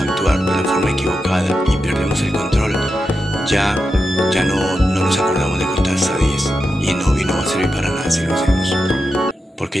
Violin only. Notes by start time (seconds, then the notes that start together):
0.07 F#6
0.26 E6
0.36 F#6
0.40 E6
0.56 D#6
0.66 E6
0.83 D#6
1.24 C#6
1.65 C#6
1.89 C#6
2.08 D#6
2.50 E6
2.71 F#6
2.88 E6
3.06 F#6
3.48 G#6
3.90 A6
4.32 G#6
4.57 F#6
4.76 E6
5.06 D#6
5.17 E6
5.32 D#6
5.75 C#6
6.16 C#6 D#6
6.61 D#6
7.02 E6
7.23 F#6
7.43 E6
7.59 F#6
7.83 F#6
8.03 G#6
8.44 A6
8.88 G#6
9.11 F#6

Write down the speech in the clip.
a actuar de la forma equivocada y perdemos el control, ya, ya no, no nos acordamos de contar hasta 10 y no, y no va a servir para nada si lo hacemos. Porque